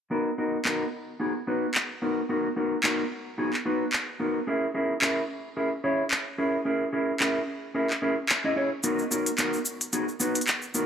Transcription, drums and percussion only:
0.65 clap loud
1.74 clap loud
2.84 clap loud
3.53 clap soft
3.93 clap loud
5.02 clap loud
6.11 clap loud
7.20 clap loud
7.90 clap soft
8.29 clap loud
8.83 closed hi-hat soft
8.83 shaker soft
8.99 shaker soft
9.12 shaker medium
9.26 closed hi-hat medium
9.26 shaker soft
9.38 clap loud
9.38 closed hi-hat soft
9.38 shaker soft
9.53 shaker soft
9.65 shaker medium
9.81 closed hi-hat medium
9.81 shaker soft
9.93 closed hi-hat soft
9.93 shaker soft
10.08 shaker soft
10.20 shaker medium
10.35 closed hi-hat medium
10.35 shaker soft
10.41 closed hi-hat soft
10.47 clap loud
10.47 shaker soft
10.62 shaker soft
10.74 shaker medium

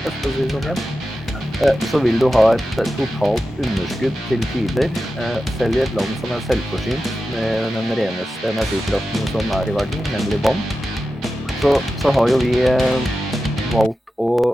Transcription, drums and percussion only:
0.23 kick loud
0.23 ride bell medium
0.50 kick medium
0.62 kick medium
0.76 snare loud
0.76 ride bell medium
1.28 kick loud
1.28 ride bell medium
1.54 kick medium
1.68 kick medium
1.81 snare loud
1.81 ride bell medium
2.33 kick loud
2.33 ride bell medium
2.59 kick medium
2.72 kick medium
2.85 snare loud
2.85 ride bell medium
3.37 kick loud
3.37 ride bell medium
3.64 kick medium
3.77 kick medium
3.90 snare loud
3.90 ride bell medium
4.42 kick loud
4.42 ride bell medium
4.69 kick medium
4.82 kick medium
4.95 snare loud
4.95 ride bell medium
5.47 kick loud
5.47 ride bell medium
5.73 kick medium
5.86 kick medium
5.99 snare loud
5.99 ride bell medium
6.52 kick loud
6.52 ride bell medium
6.78 kick medium
6.91 kick medium
7.04 snare loud
7.04 ride bell medium
8.61 kick loud
8.61 crash loud
8.61 china medium
8.88 kick loud
9.14 snare loud
9.14 china medium
9.27 kick loud
9.40 kick medium
9.53 kick loud
9.67 china medium
9.79 kick medium
9.93 kick medium
10.05 kick medium
10.18 snare loud
10.18 china medium
10.31 kick medium
10.44 kick medium
10.71 kick loud
10.71 china medium
10.84 kick medium
10.97 kick medium
11.23 snare loud
11.23 china medium
11.49 kick loud
11.62 kick loud
11.75 kick loud
11.75 china medium
11.88 kick loud
12.01 kick medium
12.14 kick medium
12.27 snare loud
12.27 china medium
12.41 kick medium
12.54 kick medium
12.67 kick medium
12.80 kick loud
12.80 china medium
12.80 crash loud
13.06 kick loud
13.32 snare loud
13.32 china medium
13.45 kick loud
13.58 kick medium
13.71 kick loud

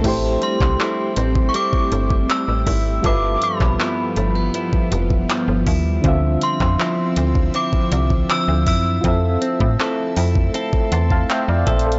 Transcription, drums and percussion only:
0.04 kick loud
0.04 closed hi-hat medium
0.04 crash loud
0.42 closed hi-hat medium
0.60 kick medium
0.60 clap medium
0.81 clap loud
1.16 closed hi-hat medium
1.35 kick medium
1.54 closed hi-hat medium
1.73 kick loud
1.92 closed hi-hat medium
2.10 kick medium
2.30 clap loud
2.30 closed hi-hat medium
2.67 kick medium
2.67 open hi-hat medium
3.04 kick loud
3.04 closed hi-hat medium
3.42 closed hi-hat medium
3.60 kick medium
3.60 clap medium
3.80 clap loud
4.16 closed hi-hat medium
4.54 closed hi-hat medium
4.73 kick loud
4.92 closed hi-hat medium
5.10 kick medium
5.30 clap loud
5.30 closed hi-hat medium
5.67 kick medium
5.67 open hi-hat medium
6.04 kick loud
6.04 closed hi-hat medium
6.41 closed hi-hat medium
6.60 kick medium
6.60 clap medium
6.80 clap loud
7.16 closed hi-hat medium
7.35 kick medium
7.54 closed hi-hat medium
7.73 kick loud
7.92 closed hi-hat medium
8.10 kick loud
8.30 clap loud
8.30 closed hi-hat medium
8.67 kick medium
8.67 open hi-hat medium
9.04 kick loud
9.04 closed hi-hat medium
9.42 closed hi-hat medium
9.60 kick medium
9.80 clap loud
10.16 open hi-hat medium
10.35 kick medium
10.54 closed hi-hat medium
10.73 kick loud
10.92 closed hi-hat medium
11.10 kick medium
11.30 clap loud
11.30 closed hi-hat medium
11.67 kick medium
11.67 closed hi-hat medium
11.67 open hi-hat medium
11.79 closed hi-hat medium
11.92 closed hi-hat medium

